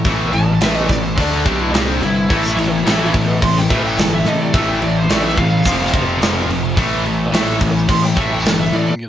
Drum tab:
CC |x-x-x-x-x-x-x-x-|x-x-x-x-x-x-x-x-|x-x-x-x-x-x-x-x-|x-x-x-x-x-x-x-x-|
SD |----o-------o---|----o----o--o---|----o----o--o---|----o----o--o---|
BD |o-----o-o-o-----|o-----o-o-o-----|o-----o-o-o-----|o-----o-o-o-----|